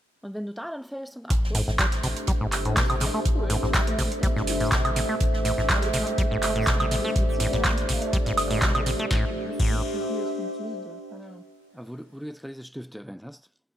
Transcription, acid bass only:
0, 0, Header, 1, 2, 480
1, 0, Start_track
1, 0, Key_signature, 0, "minor"
1, 0, Tempo, 487805
1, 1282, Time_signature, 4, 2, 24, 8
1, 12751, End_track
2, 0, Start_track
2, 0, Title_t, "Acid bass"
2, 0, Program_c, 0, 38
2, 1521, Note_on_c, 0, 45, 100
2, 1592, Note_off_c, 0, 45, 0
2, 1651, Note_on_c, 0, 45, 77
2, 1687, Note_off_c, 0, 45, 0
2, 1761, Note_on_c, 0, 55, 83
2, 1832, Note_off_c, 0, 55, 0
2, 2002, Note_on_c, 0, 48, 98
2, 2044, Note_off_c, 0, 48, 0
2, 2241, Note_on_c, 0, 55, 106
2, 2284, Note_off_c, 0, 55, 0
2, 2370, Note_on_c, 0, 45, 99
2, 2432, Note_off_c, 0, 45, 0
2, 2610, Note_on_c, 0, 45, 79
2, 2722, Note_on_c, 0, 48, 100
2, 2737, Note_off_c, 0, 45, 0
2, 2828, Note_off_c, 0, 48, 0
2, 2850, Note_on_c, 0, 48, 75
2, 2912, Note_off_c, 0, 48, 0
2, 2962, Note_on_c, 0, 48, 102
2, 3005, Note_off_c, 0, 48, 0
2, 3091, Note_on_c, 0, 57, 75
2, 3152, Note_off_c, 0, 57, 0
2, 3442, Note_on_c, 0, 45, 103
2, 3513, Note_off_c, 0, 45, 0
2, 3571, Note_on_c, 0, 45, 80
2, 3608, Note_off_c, 0, 45, 0
2, 3682, Note_on_c, 0, 55, 79
2, 3753, Note_off_c, 0, 55, 0
2, 3922, Note_on_c, 0, 48, 101
2, 3965, Note_off_c, 0, 48, 0
2, 4162, Note_on_c, 0, 55, 105
2, 4205, Note_off_c, 0, 55, 0
2, 4291, Note_on_c, 0, 45, 104
2, 4352, Note_off_c, 0, 45, 0
2, 4531, Note_on_c, 0, 45, 74
2, 4642, Note_on_c, 0, 48, 105
2, 4657, Note_off_c, 0, 45, 0
2, 4748, Note_off_c, 0, 48, 0
2, 4771, Note_on_c, 0, 48, 80
2, 4832, Note_off_c, 0, 48, 0
2, 4883, Note_on_c, 0, 48, 103
2, 4925, Note_off_c, 0, 48, 0
2, 5010, Note_on_c, 0, 57, 75
2, 5072, Note_off_c, 0, 57, 0
2, 5362, Note_on_c, 0, 45, 99
2, 5433, Note_off_c, 0, 45, 0
2, 5491, Note_on_c, 0, 45, 78
2, 5528, Note_off_c, 0, 45, 0
2, 5602, Note_on_c, 0, 55, 79
2, 5673, Note_off_c, 0, 55, 0
2, 5842, Note_on_c, 0, 48, 103
2, 5885, Note_off_c, 0, 48, 0
2, 6083, Note_on_c, 0, 55, 105
2, 6125, Note_off_c, 0, 55, 0
2, 6211, Note_on_c, 0, 45, 100
2, 6272, Note_off_c, 0, 45, 0
2, 6451, Note_on_c, 0, 45, 73
2, 6563, Note_on_c, 0, 48, 101
2, 6578, Note_off_c, 0, 45, 0
2, 6669, Note_off_c, 0, 48, 0
2, 6691, Note_on_c, 0, 48, 78
2, 6752, Note_off_c, 0, 48, 0
2, 6803, Note_on_c, 0, 48, 101
2, 6845, Note_off_c, 0, 48, 0
2, 6932, Note_on_c, 0, 57, 74
2, 6992, Note_off_c, 0, 57, 0
2, 7282, Note_on_c, 0, 45, 101
2, 7353, Note_off_c, 0, 45, 0
2, 7411, Note_on_c, 0, 45, 83
2, 7448, Note_off_c, 0, 45, 0
2, 7521, Note_on_c, 0, 55, 78
2, 7592, Note_off_c, 0, 55, 0
2, 7762, Note_on_c, 0, 48, 103
2, 7804, Note_off_c, 0, 48, 0
2, 8001, Note_on_c, 0, 55, 103
2, 8044, Note_off_c, 0, 55, 0
2, 8130, Note_on_c, 0, 45, 103
2, 8192, Note_off_c, 0, 45, 0
2, 8370, Note_on_c, 0, 45, 78
2, 8482, Note_on_c, 0, 48, 103
2, 8496, Note_off_c, 0, 45, 0
2, 8588, Note_off_c, 0, 48, 0
2, 8611, Note_on_c, 0, 48, 82
2, 8672, Note_off_c, 0, 48, 0
2, 8723, Note_on_c, 0, 48, 101
2, 8765, Note_off_c, 0, 48, 0
2, 8851, Note_on_c, 0, 57, 78
2, 8912, Note_off_c, 0, 57, 0
2, 8964, Note_on_c, 0, 45, 96
2, 9103, Note_off_c, 0, 45, 0
2, 9443, Note_on_c, 0, 45, 95
2, 9666, Note_off_c, 0, 45, 0
2, 12751, End_track
0, 0, End_of_file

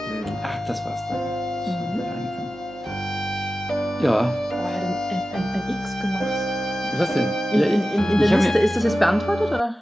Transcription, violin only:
0, 0, Header, 1, 2, 480
1, 0, Start_track
1, 0, Key_signature, -3, "minor"
1, 0, Tempo, 875912
1, 132, Time_signature, 3, 2, 24, 8
1, 1568, Tempo, 824176
1, 3008, Tempo, 877193
1, 5344, End_track
2, 0, Start_track
2, 0, Title_t, "Violin"
2, 0, Program_c, 0, 40
2, 0, Note_on_c, 0, 75, 59
2, 128, Note_on_c, 0, 77, 59
2, 136, Note_off_c, 0, 75, 0
2, 1563, Note_off_c, 0, 77, 0
2, 1567, Note_on_c, 0, 79, 76
2, 2053, Note_on_c, 0, 74, 66
2, 2061, Note_off_c, 0, 79, 0
2, 2527, Note_on_c, 0, 77, 74
2, 2536, Note_off_c, 0, 74, 0
2, 3010, Note_on_c, 0, 79, 71
2, 3019, Note_off_c, 0, 77, 0
2, 4456, Note_on_c, 0, 80, 76
2, 4465, Note_off_c, 0, 79, 0
2, 4926, Note_off_c, 0, 80, 0
2, 4929, Note_on_c, 0, 74, 62
2, 5344, Note_off_c, 0, 74, 0
2, 5344, End_track
0, 0, End_of_file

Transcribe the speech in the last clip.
Mhm. Ach, das war's, danke. Ist mir Mhm. wieder eingefallen. Ja, Oh, er hat ein, ein, ein, X gemacht. was denn? In, ja, in, in, in der ich habe Liste. mir, Ist das jetzt beantwortet, oder?